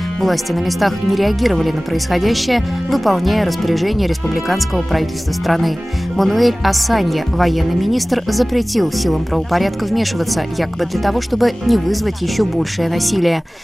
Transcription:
Already playing: saxophone section G#3
0.22 upright piano C4 F4 G#4, high conga, short guiro
0.39 upright piano C4 F4 A#4, saxophone section C4, short guiro
0.57 double bass F2, saxophone section C4, high conga, long guiro
0.73 upright piano C4 F4 G#4
0.90 double bass G#2, saxophone section C4, upright piano C4 F4 G4, high conga, short guiro
1.07 short guiro
1.24 double bass C2, saxophone section A#3, high conga, long guiro
1.57 upright piano C4 E4 G4, high conga, short guiro
1.74 upright piano C4 E4 A#4, saxophone section C#4, short guiro
1.92 double bass C2, saxophone section C4, high conga, low conga, long guiro
2.08 upright piano C4 E4 G4, saxophone section C4
2.24 double bass E2, upright piano C4 E4 G4, high conga, low conga, short guiro
2.41 short guiro
2.58 double bass F2, saxophone section C4, bombo low, high conga, long guiro
2.75 bombo rim
2.91 upright piano C4 F4 G#4, bombo rim, high conga, short guiro
3.08 upright piano C4 F4 G#4, saxophone section E4, short guiro
3.25 double bass F2, saxophone section F4, bombo low, high conga, long guiro
3.42 upright piano C4 F4 G#4, saxophone section E4
3.58 double bass G#2, upright piano C4 F4 G#4, bombo rim, high conga, short guiro
3.76 short guiro
3.92 double bass C2, bombo low, high conga, long guiro
4.09 saxophone section E4, bombo rim
4.26 upright piano C4 E4 G4, bombo rim, high conga, short guiro
4.42 upright piano C4 E4 G4, short guiro
4.59 double bass C2, bombo low, high conga, long guiro
4.75 upright piano C4 E4 A#4
4.92 double bass E2, upright piano C4 E4 G4, bombo low, bombo rim, high conga, low conga, short guiro
5.09 short guiro
5.25 double bass F2, saxophone section G#3, bombo low, high conga, long guiro
5.42 bombo rim
5.59 upright piano C4 F4 G#4, bombo rim, high conga, short guiro
5.75 saxophone section C4, upright piano C4 F4 G#4, short guiro
5.92 double bass F2, bombo low, high conga, long guiro
6.09 upright piano C4 F4 A#4
6.25 double bass G2, upright piano C4 F4 G#4, saxophone section C4, bombo rim, high conga, short guiro
6.43 saxophone section A#3, short guiro
6.60 double bass C2, bombo low, high conga, long guiro
6.76 bombo rim
6.92 upright piano C4 E4 G4, bombo rim, high conga, short guiro
7.09 upright piano C4 E4 G4, short guiro
7.26 double bass C2, bombo low, low conga, long guiro
7.43 upright piano C4 E4 G4, low conga
7.59 double bass E2, upright piano C4 E4 G4, bombo low, bombo rim, short guiro
7.76 low conga, short guiro
7.94 double bass F2, high conga, long guiro
8.26 double bass C2, upright piano C4 F4 G#4, high conga, short guiro
8.44 short guiro
8.60 double bass G#2, high conga, long guiro
8.77 upright piano C4 F4 G#4
8.92 double bass C2, upright piano C4 F4 G4, high conga, short guiro
9.10 short guiro
9.27 double bass D#2, high conga, long guiro
9.59 double bass A#1, upright piano A#3 D#4 G4, high conga, short guiro
9.77 short guiro
9.93 double bass G2, high conga, long guiro
10.10 upright piano A#3 D#4 A#4
10.26 double bass A#1, upright piano A#3 D#4 G4, high conga, short guiro
10.42 short guiro
10.60 double bass F2, high conga, long guiro
10.93 double bass C2, upright piano C4 F4 G#4, high conga, short guiro
11.10 short guiro
11.27 double bass G#2, high conga, long guiro
11.44 upright piano C4 F4 G4
11.61 double bass C2, upright piano C4 F4 G#4, high conga, short guiro
11.77 short guiro
11.93 double bass D#2, high conga, long guiro
12.27 double bass A#1, upright piano A#3 D#4 G4, high conga, short guiro
12.44 short guiro
12.60 double bass G2, high conga, long guiro
12.77 upright piano A#3 D#4 G4
12.94 double bass A#1, upright piano A#3 D#4 F4, high conga, short guiro
13.11 short guiro

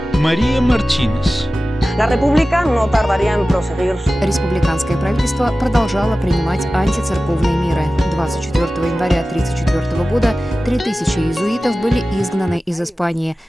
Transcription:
Already playing: fingered electric bass B1, upright piano B2 C#4 D#4 F#4 A#4 B4, string section C#3 B3 D#4, clean electric guitar F#4
0.13 upright piano C#4 D#4 F#4 G#4, clean electric guitar B4, kick, snare, clap, closed hi-hat
0.41 fingered electric bass B1, upright piano C#4 D#4 F#4 B4, clean electric guitar B4, closed hi-hat, floor tom
0.69 upright piano C#4 D#4 F#4 B4, clean electric guitar C#5, kick, closed hi-hat
0.98 fingered electric bass F#1, upright piano C#4 D#4 F#4 B4, closed hi-hat
1.26 upright piano C#4 D#4 F#4 B4, kick, snare, clap, closed hi-hat
1.40 floor tom
1.53 fingered electric bass G#1, upright piano C#4 D#4 F#4 B4, closed hi-hat
1.82 fingered electric bass A#1, upright piano A#2 C#4 F#4 G#4 A#4, string section A#2 G#3 F#4, clean electric guitar G#4, kick, closed hi-hat
2.08 upright piano C#4 F#4 G#4 C#5, closed hi-hat, floor tom
2.24 fingered electric bass A#1
2.36 upright piano C#4 F#4 G#4 C#5, clean electric guitar C#5, kick, snare, clap, closed hi-hat
2.65 fingered electric bass C#2, upright piano C#4 F#4 G#4 A#4, closed hi-hat, floor tom
2.80 snare
2.93 upright piano C#4 F#4 G#4 A#4, clean electric guitar A#4, kick, closed hi-hat
3.21 fingered electric bass A#1, upright piano C#4 F#4 G#4 A#4, closed hi-hat
3.50 upright piano C#4 F#4 G#4 A#4, clean electric guitar G#4, kick, snare, clap, closed hi-hat
3.77 upright piano C#4 F#4 G#4 A#4, closed hi-hat
4.06 fingered electric bass C#2, string section C#3 B3 F4, upright piano C#3 C#4 F4 G#4 B4, clean electric guitar G#4, kick, closed hi-hat
4.35 upright piano C#4 F4 G#4 B4, closed hi-hat, floor tom
4.62 upright piano C#4 F4 G#4 B4, clean electric guitar C#5, kick, snare, clap, closed hi-hat
4.89 fingered electric bass C#2, upright piano C#4 F4 G#4 B4, closed hi-hat, floor tom
5.05 snare
5.17 upright piano C#4 F4 G#4 B4, clean electric guitar B4, kick, closed hi-hat
5.34 closed hi-hat
5.45 fingered electric bass G#1, upright piano C#4 F4 G#4 C#5, closed hi-hat
5.74 upright piano C#4 F4 G#4 A#4, clean electric guitar B4, kick, snare, clap, closed hi-hat
6.02 fingered electric bass B1, upright piano C#4 F4 G#4 B4, closed hi-hat
6.30 fingered electric bass C#2, string section A#2 G#3 F#4, upright piano C#3 C#4 F#4 G#4 A#4, clean electric guitar G#4, kick, closed hi-hat
6.59 upright piano C#4 F#4 G#4 A#4, closed hi-hat, floor tom
6.72 fingered electric bass C#2
6.87 upright piano C#4 F#4 G#4 A#4, clean electric guitar C#5, kick, snare, clap, closed hi-hat
7.13 fingered electric bass C#2, upright piano C#4 F#4 G#4 C#5, closed hi-hat, floor tom
7.29 snare
7.42 upright piano C#4 F#4 G#4 A#4, clean electric guitar A#4, kick, closed hi-hat
7.70 fingered electric bass C#2, upright piano C#4 F#4 G#4 C#5, closed hi-hat
7.98 upright piano C#4 F#4 G#4 C#5, clean electric guitar A#4, kick, snare, clap, closed hi-hat
8.26 upright piano C#4 F#4 G#4 C#5, closed hi-hat
8.53 fingered electric bass B1, upright piano B2 C#4 D#4 F#4 B4, string section C#3 B3 D#4, clean electric guitar C#5, kick, closed hi-hat
8.82 upright piano C#4 D#4 F#4 B4, closed hi-hat, floor tom
9.10 upright piano C#4 D#4 F#4 C#5, clean electric guitar F5, kick, snare, clap, closed hi-hat
9.25 closed hi-hat
9.38 fingered electric bass B1, upright piano C#4 D#4 F#4 B4, closed hi-hat, floor tom
9.53 snare
9.66 upright piano C#4 D#4 F#4 B4, clean electric guitar D#5, kick, closed hi-hat
9.95 fingered electric bass F#1, upright piano C#4 D#4 F#4 B4, closed hi-hat
10.23 upright piano C#4 D#4 F#4 A#4, clean electric guitar D#5, kick, snare, clap, closed hi-hat
10.50 fingered electric bass G#1, upright piano C#4 D#4 F#4 B4, closed hi-hat
10.80 string section A#2 G#3 F#4, clean electric guitar G#4
11.07 fingered electric bass A#1, upright piano C#4 F#4 G#4 A#4, kick, snare, crash
11.20 clean electric guitar F#4
11.37 clean electric guitar C#5
11.64 clean electric guitar G#4
11.91 fingered electric bass A#1, upright piano C#4 F#4 G#4 C#5, kick, snare, crash
12.20 mid tom
12.48 mid tom

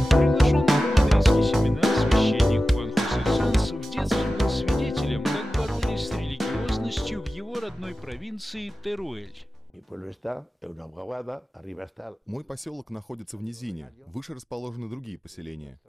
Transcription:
Already playing: grand piano E4 G4 B4
0.11 analog synth bass D2, grand piano C4 E4 F#4 B4 E5, kick, closed hi-hat
0.40 analog synth bass D2, grand piano C4 E4 F#4 B4 F#5, kick, closed hi-hat
0.54 grand piano A5
0.68 analog synth bass D3, grand piano B5, snare, clap, closed hi-hat
0.84 grand piano B4
0.97 analog synth bass D2, grand piano A4 C5, kick, closed hi-hat
1.11 analog synth bass G#1, grand piano B4 D5, kick
1.26 analog synth bass A1, grand piano C4 E4 G4 B4, kick, closed hi-hat
1.54 analog synth bass A1, closed hi-hat
1.83 grand piano C4 E4 G4 B4, snare, clap, closed hi-hat
1.97 analog synth bass A1
2.11 analog synth bass A2, grand piano C4 E4 G4 B4, kick, closed hi-hat
2.40 analog synth bass G1, grand piano D4 F#4 A4 B4, kick, closed hi-hat
2.69 kick, closed hi-hat
2.97 snare, clap, closed hi-hat
3.11 analog synth bass B1
3.26 analog synth bass A1, grand piano C4 E4 G4 B4, open hi-hat
3.40 analog synth bass G#1
3.54 analog synth bass A1, kick, closed hi-hat
3.83 closed hi-hat
3.97 analog synth bass G1
4.11 analog synth bass A1, grand piano C4 E4 G4 B4, snare, clap, closed hi-hat
4.39 analog synth bass C2, grand piano C4 E4 G4 B4, kick, closed hi-hat
4.68 analog synth bass D2, grand piano C4 E4 F#4 B4, kick, closed hi-hat
4.97 analog synth bass D2, closed hi-hat
5.25 analog synth bass D3, snare, clap, closed hi-hat
5.54 analog synth bass D2, kick, open hi-hat
5.68 analog synth bass G#1
5.82 analog synth bass A1, grand piano C4 E4 G4 B4, kick, closed hi-hat
6.11 analog synth bass A1, closed hi-hat
6.40 grand piano C4 E4 G4 B4, snare, clap, closed hi-hat
6.54 analog synth bass A1
6.68 analog synth bass A2, grand piano C4 E4 G4 A4, kick, closed hi-hat
6.97 analog synth bass G1, grand piano D4 F#4 A4 A#4, kick, closed hi-hat
7.04 grand piano B4
7.26 kick, closed hi-hat
7.55 snare, clap, closed hi-hat
7.69 analog synth bass B1
7.82 analog synth bass A1, grand piano C4 E4 G4 B4, open hi-hat
7.98 analog synth bass G#1
8.12 analog synth bass A1, kick, closed hi-hat
8.40 closed hi-hat
8.55 analog synth bass G1
8.68 analog synth bass A1, grand piano C4 E4 G4 B4, snare, clap, closed hi-hat
8.97 analog synth bass C2, grand piano C4 E4 G4 B4, kick, open hi-hat
9.25 analog synth bass D2, grand piano C4 E4 F#4 B4, kick, closed hi-hat
9.54 analog synth bass D2, grand piano A5, closed hi-hat
9.83 analog synth bass D3, grand piano E5, snare, clap, closed hi-hat
10.11 analog synth bass D2, kick, open hi-hat
10.26 analog synth bass C#2, kick

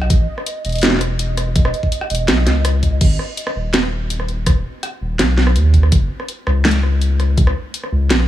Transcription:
Already playing: synth texture D#5
0.01 cross-stick
0.10 sub bass A1, kick, closed hi-hat
0.38 cross-stick
0.46 closed hi-hat
0.65 sub bass E1, closed hi-hat
0.69 closed hi-hat
0.72 closed hi-hat
0.75 closed hi-hat
0.78 closed hi-hat
0.81 snare, closed hi-hat
0.84 snare, closed hi-hat
0.88 snare
0.90 snare
0.92 snare
0.94 snare
0.97 snare
0.99 cross-stick, snare, closed hi-hat
1.19 closed hi-hat
1.37 cross-stick, closed hi-hat
1.56 kick, closed hi-hat
1.65 cross-stick
1.74 closed hi-hat
1.83 kick
1.92 closed hi-hat
2.01 cross-stick
2.10 sub bass E1, closed hi-hat
2.15 closed hi-hat
2.28 sub bass B1, snare, closed hi-hat
2.38 cross-stick
2.46 sub bass C#2, snare, closed hi-hat
2.65 cross-stick, closed hi-hat
2.83 kick, closed hi-hat
3.01 sub bass G#1, kick, closed hi-hat, crash
3.19 cross-stick
3.37 closed hi-hat
3.47 cross-stick
3.56 sub bass D#1
3.74 snare, closed hi-hat
3.83 cross-stick
4.10 closed hi-hat
4.20 cross-stick
4.28 closed hi-hat
4.46 kick, cross-stick, closed hi-hat
4.83 cross-stick, closed hi-hat
5.01 sub bass D#1
5.19 sub bass B1, cross-stick, snare, closed hi-hat
5.38 snare
5.47 cross-stick
5.55 sub bass D#2, closed hi-hat
5.74 kick, closed hi-hat
5.83 cross-stick
5.92 sub bass F#1, kick, closed hi-hat
6.20 cross-stick
6.28 closed hi-hat
6.47 sub bass C#2, cross-stick
6.65 snare, closed hi-hat
6.68 closed hi-hat
6.71 closed hi-hat
6.83 cross-stick
7.01 closed hi-hat
7.20 cross-stick, closed hi-hat
7.37 kick, closed hi-hat
7.47 cross-stick
7.74 closed hi-hat
7.83 cross-stick
7.92 sub bass C#2
8.10 sub bass A#1, snare, closed hi-hat
8.20 cross-stick

